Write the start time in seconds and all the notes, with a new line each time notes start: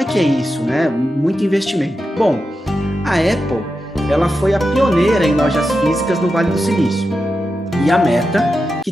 0.06 C3 D#4
0.68 C4 D#4 G4
1.33 G3
1.66 F5
1.98 C4 D#4 G4 D#5
2.16 B4
2.32 C5
2.66 G1 D3 G3 G4
3.32 D4 G4 B4
3.95 D2 D3 G4
4.58 G3 D4 G4 B4
4.76 G#3 C5
4.90 B3 D5
5.06 G3 B4
5.21 C2 C3 G3 C5
5.38 C4 E5
5.53 A#3 D5
5.69 A3 C5
5.85 G3 A#3 C4 E4 A#4
5.93 A#4
6.00 A#4
6.07 A#4
6.15 A#4
6.22 A#4
6.29 A#4
6.36 A#4
6.43 G2 A#4
6.48 G3 A#4
6.57 A#4
6.64 A#4
6.71 A#4
6.78 A#4
6.85 A#4
6.93 A#4
7.10 A#3 C4 E4
7.72 F2 C3 F3 G4
7.89 D3 F4
8.04 F3 G#4
8.21 D#3 G4
8.36 C3 C4 F4 G#4
8.53 C3 D#4
8.69 D#3 G4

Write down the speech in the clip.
é que é isso, né? Muito investimento. Bom, a Apple, ela foi a pioneira em lojas físicas no Vale do Silício. E a Meta, que